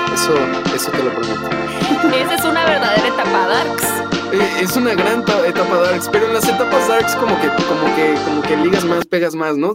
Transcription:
0.00 2.34 C4 medium
0.00 0.63 F4 loud
0.00 2.35 F4 medium
0.00 2.35 A4 medium
0.00 2.34 E5 medium
0.07 1.19 D2 medium
0.07 kick loud
0.07 open hi-hat medium
0.35 0.54 D3 medium
0.35 0.54 F3 medium
0.35 0.55 C4 loud
0.35 0.55 E4 medium
0.35 kick medium
0.35 open hi-hat soft
0.52 snare soft
0.65 snare loud
0.65 open hi-hat medium
0.93 1.12 D3 medium
0.93 1.12 F3 medium
0.93 1.13 C4 loud
0.93 1.13 E4 loud
0.93 open hi-hat medium
1.23 1.50 D2 loud
1.23 open hi-hat medium
1.51 2.35 D2 medium
1.51 1.69 D3 medium
1.51 1.70 F3 medium
1.51 1.70 C4 medium
1.51 1.70 E4 loud
1.51 kick medium
1.51 open hi-hat soft
1.81 1.96 G5 loud
1.81 snare loud
1.81 open hi-hat medium
1.97 2.12 F5 loud
2.09 2.27 D3 medium
2.09 2.28 F3 medium
2.09 2.28 C4 medium
2.09 2.28 E4 medium
2.09 2.24 C5 medium
2.09 open hi-hat soft
2.27 2.42 G5 medium
2.37 3.50 G1 medium
2.37 6.95 A#3 medium
2.37 6.96 D4 medium
2.37 6.97 F4 medium
2.37 6.97 A#4 medium
2.37 2.54 F5 medium
2.37 kick loud
2.37 open hi-hat medium
2.56 2.68 C5 medium
2.67 2.85 G3 medium
2.67 2.86 A#3 medium
2.67 2.86 F4 medium
2.67 2.86 A4 medium
2.67 2.83 G5 medium
2.67 kick medium
2.67 open hi-hat soft
2.83 2.96 F5 medium
2.83 snare soft
2.96 3.06 G4 medium
2.96 3.04 A4 medium
2.96 3.25 C5 medium
2.96 snare loud
2.96 open hi-hat medium
3.25 3.43 G3 medium
3.25 3.43 A#3 medium
3.25 3.44 F4 medium
3.25 3.44 A4 medium
3.25 3.82 A#4 medium
3.25 open hi-hat soft
3.54 3.81 G1 loud
3.54 open hi-hat medium
3.83 4.65 G1 loud
3.83 4.01 G3 medium
3.83 4.01 A#3 medium
3.83 4.01 F4 medium
3.83 4.02 A4 medium
3.83 kick medium
3.83 open hi-hat soft
4.12 snare loud
4.12 open hi-hat medium
4.40 4.58 G3 medium
4.40 4.59 A#3 loud
4.40 4.59 F4 medium
4.40 4.59 A4 loud
4.40 open hi-hat soft
4.69 5.81 G1 medium
4.69 kick loud
4.69 open hi-hat medium
4.98 5.16 G3 medium
4.98 5.17 A#3 medium
4.98 5.17 F4 medium
4.98 5.17 A4 loud
4.98 kick medium
4.98 open hi-hat medium
5.27 snare loud
5.27 open hi-hat medium
5.55 5.74 G3 medium
5.55 5.74 A#3 loud
5.55 5.74 F4 loud
5.55 5.75 A4 medium
5.55 open hi-hat medium
5.84 6.12 G1 medium
5.84 open hi-hat medium
6.13 6.96 G1 medium
6.13 6.32 G3 medium
6.13 6.32 A#3 medium
6.13 6.32 F4 loud
6.13 6.33 A4 medium
6.13 kick medium
6.13 open hi-hat soft
6.42 6.61 G5 loud
6.42 snare loud
6.42 open hi-hat medium
6.60 6.74 F5 medium
6.71 6.89 G3 medium
6.71 6.90 A#3 medium
6.71 6.90 F4 medium
6.71 6.90 A4 loud
6.71 6.86 C5 medium
6.71 open hi-hat soft
6.89 7.00 G5 loud
6.99 8.12 G1 loud
6.99 9.02 A#3 medium
6.99 9.02 D4 medium
6.99 9.02 F4 medium
6.99 9.02 A4 medium
6.99 7.18 F5 loud
6.99 kick loud
6.99 open hi-hat medium
7.17 7.32 C5 medium
7.28 7.47 G3 medium
7.28 7.47 A#3 medium
7.28 7.47 F4 medium
7.28 7.48 A4 medium
7.28 7.47 G5 medium
7.28 kick medium
7.28 open hi-hat soft
7.45 7.60 F5 medium
7.58 7.89 C5 medium
7.58 snare loud
7.58 open hi-hat medium
7.86 8.04 G3 medium
7.86 8.05 A#3 medium
7.86 8.05 F4 medium
7.86 8.43 G4 medium
7.86 8.05 A4 medium
7.86 open hi-hat soft
8.15 8.43 G1 loud
8.15 open hi-hat medium
8.43 9.02 G1 loud
8.43 8.62 G3 medium
8.43 8.62 A#3 medium
8.43 8.63 F4 medium
8.43 8.63 A4 medium
8.43 kick medium
8.43 open hi-hat soft
8.73 snare loud
8.73 open hi-hat medium

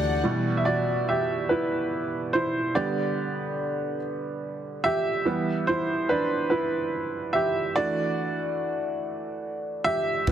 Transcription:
0.00 0.22 D2 medium
0.00 0.23 E3 soft
0.00 0.83 E3 medium
0.00 0.27 F#3 soft
0.00 0.33 A3 medium
0.00 0.27 D4 soft
0.00 0.33 D4 medium
0.00 0.20 F#4 soft
0.00 0.33 F#4 medium
0.00 0.55 G4 medium
0.00 0.61 D5 medium
0.00 0.21 F#5 medium
0.23 2.71 B2 medium
0.23 2.71 E3 soft
0.23 2.71 G3 soft
0.57 0.65 E5 medium
0.65 1.05 F#4 medium
0.65 1.05 D5 medium
1.09 1.19 G4 medium
1.09 1.18 E5 medium
1.49 2.30 E4 medium
1.49 2.36 B4 medium
2.33 2.73 E4 soft
2.33 2.76 C5 medium
2.75 3.97 D3 medium
2.75 3.97 G3 soft
2.75 3.97 B3 medium
2.75 4.81 G4 medium
2.75 4.90 D5 medium
4.84 5.65 G4 medium
4.84 5.64 E5 medium
5.25 5.81 E3 soft
5.25 5.82 G3 soft
5.25 5.82 B3 medium
5.67 6.07 E4 medium
5.67 6.06 C5 medium
6.09 6.49 D4 medium
6.09 6.48 B4 medium
6.50 7.31 E4 medium
6.50 7.30 B4 medium
7.33 7.74 G4 medium
7.33 7.77 E5 medium
7.76 10.23 E3 medium
7.76 10.23 A3 soft
7.76 10.24 D4 medium
7.76 9.82 F#4 medium
7.76 9.91 D5 medium
9.84 10.32 G4 medium
9.84 10.32 E5 medium
10.27 10.32 E1 medium
10.27 10.32 E3 medium
10.27 10.32 E3 soft
10.27 10.32 G3 soft
10.27 10.32 B3 medium
10.27 10.32 G4 medium
10.27 kick medium
10.27 closed hi-hat medium

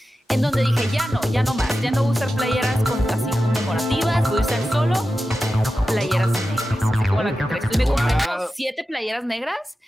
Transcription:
0.30 0.44 A2 medium
0.30 6.81 C4 medium
0.30 kick loud
0.30 shaker medium
0.42 0.48 E3 medium
0.53 0.78 A#2 loud
0.53 high woodblock medium
0.53 shaker medium
0.65 high woodblock medium
0.77 0.90 G2 medium
0.77 6.81 A4 medium
0.77 kick loud
0.77 snare loud
0.77 shaker medium
0.88 0.98 A2 medium
0.88 closed hi-hat soft
0.99 high woodblock medium
0.99 shaker medium
1.12 1.16 A2 medium
1.23 1.33 A2 medium
1.23 kick loud
1.23 shaker medium
1.35 1.44 A2 loud
1.42 5.08 E5 medium
1.46 1.50 C3 medium
1.46 shaker medium
1.58 1.65 A1 medium
1.58 snare soft
1.70 1.83 A2 medium
1.70 kick loud
1.70 snare loud
1.70 shaker medium
1.82 1.88 E3 medium
1.93 2.18 A#2 loud
1.93 shaker medium
2.16 2.30 G2 medium
2.16 kick loud
2.16 shaker medium
2.28 2.37 A2 medium
2.28 closed hi-hat soft
2.39 high woodblock medium
2.39 shaker medium
2.51 2.55 A2 medium
2.51 closed hi-hat soft
2.51 high woodblock medium
2.63 2.72 A2 medium
2.63 kick loud
2.63 snare medium
2.63 shaker medium
2.74 2.84 A2 loud
2.86 2.90 C3 medium
2.86 snare soft
2.86 high woodblock medium
2.86 shaker medium
2.98 3.04 A1 medium
3.09 3.22 A2 medium
3.09 kick loud
3.09 shaker medium
3.21 3.27 E3 medium
3.32 3.57 A#2 medium
3.32 shaker medium
3.55 3.69 G2 medium
3.55 kick loud
3.55 snare loud
3.55 shaker medium
3.67 3.77 A2 medium
3.79 shaker medium
3.91 3.95 A2 medium
4.01 4.12 A2 medium
4.01 kick loud
4.01 shaker medium
4.14 4.23 A2 loud
4.25 4.29 C3 medium
4.25 high woodblock medium
4.25 shaker medium
4.37 4.44 A1 medium
4.37 high woodblock medium
4.48 4.62 A2 medium
4.48 kick loud
4.48 snare loud
4.48 shaker medium
4.61 4.67 E3 medium
4.61 closed hi-hat soft
4.71 4.97 A#2 medium
4.71 high woodblock medium
4.71 shaker medium
4.94 5.09 G2 medium
4.94 6.81 D5 medium
4.94 kick loud
4.94 shaker medium
5.07 5.16 A2 medium
5.18 shaker medium
5.30 5.34 A2 medium
5.30 snare medium
5.41 5.52 A2 medium
5.41 kick loud
5.41 snare loud
5.41 shaker medium
5.54 5.63 A2 medium
5.65 5.69 C3 medium
5.65 shaker medium
5.77 5.83 A1 medium
5.88 6.02 A2 medium
5.88 kick loud
5.88 shaker medium
6.00 6.06 E3 medium
6.00 closed hi-hat soft
6.11 6.36 A#2 loud
6.11 high woodblock medium
6.11 shaker medium
6.23 closed hi-hat soft
6.23 high woodblock medium
6.34 6.48 G2 medium
6.34 kick loud
6.34 snare loud
6.34 shaker medium
6.47 6.56 A2 medium
6.58 snare soft
6.58 high woodblock medium
6.58 shaker medium
6.70 6.74 A2 medium
6.81 6.91 A2 medium
6.93 7.02 A2 loud
7.04 7.18 G2 loud
7.16 7.29 A3 medium
7.28 7.34 A2 medium
7.40 7.46 D3 medium
7.51 7.55 E3 medium
7.63 7.67 A2 medium
7.73 7.88 A2 medium
7.73 kick loud
7.73 closed hi-hat medium
7.73 shaker medium
7.86 7.92 E3 medium
7.86 closed hi-hat soft
7.97 8.22 A#2 loud
7.97 open hi-hat loud
7.97 high woodblock medium
7.97 shaker medium
8.09 8.26 A1 medium
8.09 closed hi-hat soft
8.21 8.26 G2 medium
8.21 kick loud
8.21 snare loud
8.21 clap loud
8.21 closed hi-hat medium
8.21 shaker medium

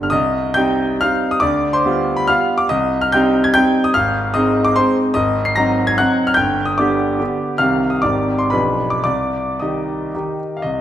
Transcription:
0.00 0.10 G1 medium
0.00 0.14 G3 soft
0.00 0.14 B3 soft
0.00 0.13 D4 soft
0.00 0.11 F6 medium
0.10 0.56 C2 medium
0.10 0.54 D#5 medium
0.10 0.56 D#6 loud
0.54 0.98 G3 medium
0.54 0.98 C4 medium
0.54 0.98 D#4 medium
0.54 0.98 G5 medium
0.54 1.00 G6 loud
1.01 1.40 G3 medium
1.01 1.40 C4 medium
1.01 1.40 D#4 medium
1.01 1.31 F5 medium
1.01 1.32 F6 loud
1.31 1.42 D#6 loud
1.40 1.85 D2 medium
1.40 1.72 D5 medium
1.40 1.74 D6 loud
1.73 2.16 C5 medium
1.73 2.18 C6 medium
1.86 2.25 G3 medium
1.86 2.25 B3 medium
1.86 2.26 F4 medium
2.17 2.28 B5 medium
2.28 2.66 G3 soft
2.28 2.66 B3 medium
2.28 2.67 F4 medium
2.28 2.58 F5 medium
2.28 2.59 F6 loud
2.58 2.69 D6 medium
2.69 3.12 C2 medium
2.69 2.99 D#5 medium
2.69 3.01 D#6 loud
3.01 3.13 F6 loud
3.12 3.52 G3 medium
3.12 3.52 C4 medium
3.12 3.53 D#4 medium
3.12 3.43 G5 medium
3.12 3.45 G6 loud
3.44 3.55 G#6 loud
3.54 3.91 G3 medium
3.54 3.91 C4 medium
3.54 3.91 D#4 medium
3.54 3.82 G5 medium
3.54 3.84 G6 loud
3.84 3.94 D#6 loud
3.94 4.34 G#1 medium
3.94 4.32 F5 medium
3.94 4.34 F6 loud
4.34 4.72 G#3 medium
4.34 4.72 C4 medium
4.34 4.73 D#4 medium
4.34 4.63 D#5 medium
4.34 4.65 D#6 loud
4.65 4.75 D6 loud
4.76 5.13 G#3 medium
4.76 5.13 C4 medium
4.76 5.13 D#4 medium
4.76 4.95 C5 medium
4.76 4.96 C6 loud
5.14 5.56 G#1 medium
5.14 5.44 D#5 medium
5.14 5.46 D#6 loud
5.45 5.57 C7 loud
5.56 5.96 F#3 medium
5.56 5.96 C4 medium
5.56 5.96 D#4 medium
5.56 5.87 A#5 medium
5.56 5.89 A#6 loud
5.87 5.98 G#6 loud
5.98 6.35 F#3 medium
5.98 6.35 C4 medium
5.98 6.35 D#4 medium
5.98 6.26 F#5 medium
5.98 6.28 F#6 loud
6.27 6.38 F6 loud
6.34 6.77 G1 medium
6.34 6.65 G5 medium
6.34 6.66 G6 loud
6.65 6.77 D#6 medium
6.78 7.16 D3 medium
6.78 7.17 B3 medium
6.78 7.17 G4 medium
6.78 7.56 D5 medium
6.78 7.60 D6 medium
7.19 7.56 D3 medium
7.19 7.56 B3 soft
7.19 7.56 G4 medium
7.58 8.03 C2 medium
7.58 8.00 D#3 soft
7.58 8.01 C4 soft
7.58 8.01 G4 soft
7.58 7.90 F5 medium
7.58 7.92 F6 loud
7.90 8.03 D#6 medium
8.02 8.51 G#1 medium
8.02 8.49 D#3 soft
8.02 8.49 C4 soft
8.02 8.50 G4 soft
8.02 8.37 D5 medium
8.02 8.39 D6 medium
8.39 8.52 C6 medium
8.50 9.03 B1 medium
8.50 9.01 F3 soft
8.50 9.01 D4 soft
8.50 9.01 G4 soft
8.50 8.88 B4 medium
8.50 8.90 B5 medium
8.90 9.02 D6 medium
9.04 9.58 C2 medium
9.04 9.56 D5 medium
9.04 9.59 D6 medium
9.60 10.10 D#3 soft
9.60 10.10 D#4 soft
9.60 10.11 G4 medium
9.60 10.35 D#5 soft
9.60 10.39 D#6 medium
10.15 10.59 D#3 soft
10.15 10.59 D#4 soft
10.15 10.60 G4 soft
10.57 10.63 F5 medium
10.62 10.80 C2 medium
10.62 10.80 D#5 medium

